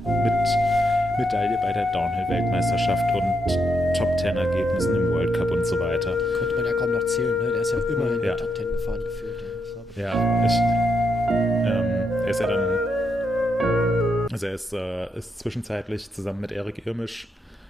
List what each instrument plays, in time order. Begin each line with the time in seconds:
0.05 grand piano A1 C4 F4 C5, flute F5
1.15 flute F#5
2.28 grand piano A#1 C#4 F4 A#4, flute F5
3.46 grand piano F1 C4 F4 A4, flute D#5
4.34 flute C5
4.78 grand piano A#1 C#4 F4 A#4, flute A#4
10.12 grand piano A#1 A#3 F4 A#4 C#5, flute F5
11.28 grand piano A#1 A#3 F4 A#4 F5, flute D#5
11.69 flute C#5
12.09 flute C5
12.44 flute A#4, grand piano D#5
12.86 flute C#5
13.24 flute C5
13.60 grand piano A#1 A#3 F4 A#4 C#5, flute A#4
14.01 flute G#4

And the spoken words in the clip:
mit Medaille bei der Downhill-Weltmeisterschaft und Top Ten Ergebnissen im World Cup und so weiter. Konnte man ja kaum noch zählen, ne? Der ist ja immer in ja. die Top Ten gefahren gefühlt. ja, ich, ähm, er ist ja dann also er ist, äh, ist zwischenzeitlich zusammen mit Erik Irmisch